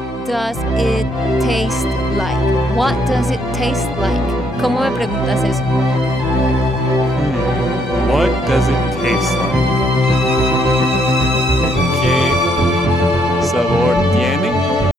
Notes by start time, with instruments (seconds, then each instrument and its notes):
Already playing: double bass section C2, cello section C3, harp C3 G3 C4 E4 C5, viola section E4, french horn section E4 G4, violin section G4 C5
0.00 harp G4, violin section G5
0.17 harp C5
0.35 harp E4
0.54 double bass section C2, harp C3, cello section C3, viola section E3 E4, violin section G4 C5
0.68 viola section G3 G4, violin section E4 E5
0.73 harp G3
0.81 viola section E3 E4, violin section G4 C5
0.93 harp C4, violin section E4
0.97 viola section G3 G4, violin section E5
1.11 double bass section C2, cello section C3, viola section E3 E4, violin section G4 C5 F5, harp G4
1.25 viola section G3 G4, violin section E4 E5
1.31 harp C4
1.40 viola section E3 E4, violin section G4 C5
1.50 harp G3, viola section G3 G4, violin section E4 E5 G5
1.68 double bass section C2, cello section C3, harp C3, viola section E3 E4, violin section G4 C5 C6
1.82 viola section G3 G4, violin section E4 E5
1.88 harp C4
1.96 viola section E3 E4, violin section G4 C5
2.07 harp G3, violin section E4 E5
2.11 viola section G3 G4, violin section C6
2.25 double bass section C2, cello section C3, viola section E3 E4, violin section G4 C5 A5, harp G4
2.40 viola section G3 G4, violin section E4 E5
2.45 harp C4
2.54 viola section E3 E4, violin section G4 C5
2.63 harp G3
2.68 viola section G3 G4, violin section E4 E5
2.82 double bass section B1, harp B2, cello section B2, viola section G#3 F4, violin section B4 D5 G#5
2.96 viola section B3 D4, violin section G#4 B4
3.01 harp F3
3.10 viola section G#3 F4, violin section B4 D5
3.19 harp G#3
3.24 viola section B3 D4, violin section G#4 B4 G5
3.38 double bass section B1, cello section B2, viola section G#3 F4, harp F4, violin section B4 D5 F5
3.52 viola section B3 D4, violin section G#4 B4
3.57 harp G#3
3.66 viola section G#3 F4, violin section B4 D5
3.76 harp F3
3.81 viola section B3 D4, violin section G#4 B4
3.95 double bass section B1, harp B2, cello section B2, viola section G#3 F4, violin section B4 D5
4.09 viola section B3 D4, violin section G#4 B4
4.14 harp G#3
4.23 viola section G#3 F4, violin section B4 D5
4.33 harp F3
4.38 viola section B3 D4, violin section G#4 B4
4.51 double bass section B1, cello section B2, viola section G#3 F4, harp F4, violin section B4 D5 G#5
4.66 viola section B3 D4, violin section G#4 B4
4.71 harp G#3
4.81 viola section G#3 F4, violin section B4 D5 G5
4.89 harp F3
4.95 viola section B3 D4, violin section G#4 B4
5.08 double bass section C2, harp C3, cello section C3, viola section E3 E4, violin section E4 C5
5.23 viola section G3 C4, violin section G4 E5
5.27 harp G3
5.37 viola section E3 E4, violin section E4 C5
5.46 harp C4
5.51 viola section G3 C4, violin section G4 E5
5.64 double bass section C2, cello section C3, viola section E3 E4, violin section E4 C5, harp G4
5.80 viola section G3 C4, harp C4, violin section G4 E5
5.93 viola section E3 E4, violin section E4 C5 C6
6.03 harp G3
6.07 viola section G3 C4, violin section G4 E5
6.20 double bass section C2, cello section C3, harp C3, viola section E3 E4, violin section E4 C5 A5
6.35 viola section G3 C4, violin section G4 E5
6.40 harp C4
6.49 viola section E3 E4, violin section E4 C5
6.58 harp G3
6.63 viola section G3 C4, violin section G4 E5
6.76 double bass section C2, cello section C3, viola section E3 E4, violin section E4 C5, harp G4
6.90 viola section G3 C4, violin section G4 E5
6.95 harp C4
7.04 viola section E3 E4, violin section E4 C5 G5
7.14 harp G3
7.18 viola section G3 C4, violin section G4 E5
7.32 double bass section B1, harp B2, cello section B2, viola section F3 F4, violin section B4 D5 G5
7.46 viola section G3 D4, violin section G4 B4
7.51 harp F3
7.59 viola section F3 F4, violin section B4 D5
7.69 harp G3, violin section G4 B4
7.74 viola section G3 D4
7.87 double bass section B1, cello section B2, viola section F3 F4, harp F4, violin section B4 D5
8.01 viola section G3 D4, violin section G4 B4
8.06 harp G3
8.15 viola section F3 F4, violin section B4 D5 F5
8.24 harp F3
8.29 viola section G3 D4, violin section G4 B4
8.43 double bass section B1, harp B2, cello section B2, viola section F3 F4, violin section B4 D5 G5
8.56 viola section G3 D4, violin section G4 B4
8.61 harp G3
8.70 viola section F3 F4, violin section B4 D5
8.79 harp F3
8.84 viola section G3 D4, violin section G4 B4
8.97 double bass section B1, cello section B2, viola section F3 F4, harp F4, violin section B4 D5 D6
9.11 viola section G3 D4, violin section G4 B4
9.17 harp G3
9.25 viola section F3 F4, violin section B4 D5
9.36 harp F3, viola section G3 D4, violin section G4 B4
9.52 double bass section C2, viola section C3 E4, cello section C3, timpani C3, harp C3, violin section G4 C5 C6
9.67 cello section C3, viola section E3
9.72 harp G3
9.80 double bass section C2, cello section C3, viola section G3
9.91 viola section C3, harp C4
9.95 cello section C3
10.08 double bass section C2, cello section C3, viola section E3, harp G4, violin section E6
10.23 cello section C3, viola section G3
10.28 harp C4
10.37 double bass section C2, viola section C3, cello section C3
10.47 harp G3
10.51 cello section C3, viola section E3
10.64 double bass section C2, viola section C3, harp C3, cello section C3, violin section E6
10.80 cello section C3, viola section E3, harp C4
10.93 double bass section C2, cello section C3, viola section G3
11.02 harp G3
11.07 cello section C3, viola section C3
11.21 double bass section C2, cello section C3, viola section E3, harp G4
11.35 cello section C3, viola section G3
11.39 harp C4
11.48 double bass section C2, viola section C3, cello section C3
11.57 harp G3
11.62 cello section C3, viola section E3
11.75 double bass section F1, harp F2, cello section F2, viola section D3 F4, violin section A4 D5 D6
11.90 cello section F2, viola section D3
11.94 harp F3
12.04 double bass section F1, cello section F2, viola section F3
12.12 harp A3
12.17 cello section F2, viola section D3
12.31 double bass section F1, cello section F2, viola section D3, harp A4
12.44 cello section F2, viola section F3
12.49 harp A3
12.58 double bass section F1, cello section F2, viola section D3
12.67 harp F3
12.71 cello section F2, viola section D3
12.85 double bass section F1, harp F2, cello section F2, viola section D3, violin section A5
12.99 cello section F2, viola section D3
13.04 harp A3
13.13 double bass section F1, cello section F2, viola section F3
13.23 harp F3
13.27 cello section F2, viola section D3
13.41 double bass section F1, cello section F2, viola section D3, harp A4
13.55 cello section F2, viola section F3
13.60 harp A3
13.69 double bass section F1, cello section F2, viola section D3
13.79 harp F3
13.84 cello section F2, viola section D3
13.97 double bass section F#1, harp F#2, cello section F#2, viola section F#3 D4
14.11 cello section F#2, viola section A3
14.16 harp F#3
14.25 double bass section F#1, cello section F#2, viola section C4
14.35 harp C4
14.39 cello section F#2, viola section F#3
14.53 double bass section F#1, cello section F#2, viola section A3, harp A4, violin section E5
14.68 cello section F#2, viola section C4
14.72 harp C4
14.81 double bass section F#1, cello section F#2, viola section F#3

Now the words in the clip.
does it taste like? What does it taste like? ¿Cómo me preguntas eso? Hmm. What does it taste like? ¿De qué sabor tiene?